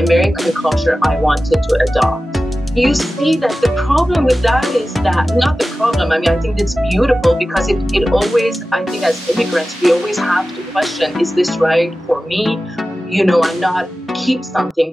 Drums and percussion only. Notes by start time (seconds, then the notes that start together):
0.07 closed hi-hat
0.24 kick
0.39 snare, closed hi-hat
0.72 kick, closed hi-hat
1.04 kick, closed hi-hat
1.37 closed hi-hat
1.54 kick
1.69 closed hi-hat
1.87 closed hi-hat
2.02 kick, closed hi-hat
2.35 kick, closed hi-hat
2.52 closed hi-hat
2.67 closed hi-hat
3.00 snare, closed hi-hat
3.33 closed hi-hat
3.50 snare
3.65 kick, closed hi-hat
3.98 closed hi-hat
4.15 kick
4.30 snare, closed hi-hat
4.48 closed hi-hat
4.63 snare, closed hi-hat
4.96 kick, closed hi-hat
5.13 closed hi-hat
5.28 closed hi-hat
5.45 kick
5.61 snare, closed hi-hat
5.93 kick, closed hi-hat
6.26 kick, closed hi-hat
6.59 closed hi-hat
6.91 closed hi-hat
7.24 kick, closed hi-hat
7.57 closed hi-hat
7.89 closed hi-hat
8.22 cross-stick, snare, closed hi-hat
8.39 closed hi-hat
8.55 closed hi-hat
9.52 snare
9.85 snare
10.83 cross-stick, snare
13.43 cross-stick, snare